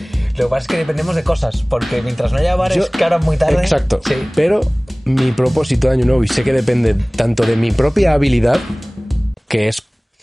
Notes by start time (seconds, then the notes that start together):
0.00 high conga
0.13 kick, closed hi-hat
0.41 closed hi-hat, muted conga
0.69 snare, clap, closed hi-hat, high conga
0.97 open hi-hat, low conga
1.26 kick, closed hi-hat
1.54 kick, closed hi-hat, muted conga
1.82 snare, clap, closed hi-hat, high conga
1.97 high conga
2.10 closed hi-hat
2.24 kick, high conga
2.38 kick, closed hi-hat, muted conga
2.66 closed hi-hat, muted conga
2.94 snare, clap, closed hi-hat, high conga
3.22 kick, open hi-hat
3.50 kick, closed hi-hat, low conga
3.78 kick, closed hi-hat, muted conga
4.06 snare, clap, closed hi-hat, high conga
4.21 high conga
4.34 closed hi-hat
4.49 high conga
4.62 kick, closed hi-hat
4.90 closed hi-hat, muted conga
5.18 snare, clap, closed hi-hat, high conga
5.46 open hi-hat, low conga
5.74 kick, closed hi-hat
6.02 kick, closed hi-hat, muted conga, low conga
6.30 snare, clap, closed hi-hat, high conga
6.45 high conga
6.58 open hi-hat
6.73 high conga
6.86 kick, closed hi-hat
7.14 closed hi-hat, muted conga
7.42 snare, clap, closed hi-hat, high conga
7.70 kick, open hi-hat
7.98 kick, closed hi-hat, low conga
8.26 kick, closed hi-hat, muted conga
8.54 snare, clap, closed hi-hat, high conga
8.70 high conga
8.82 closed hi-hat
8.97 high conga
9.11 kick, closed hi-hat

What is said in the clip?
Lo que pasa es que dependemos de cosas, porque mientras no haya bares Yo- que ahora muy tarde. Exacto. Sí. Pero mi propósito de año nuevo, y sé que depende tanto de mi propia habilidad, que es,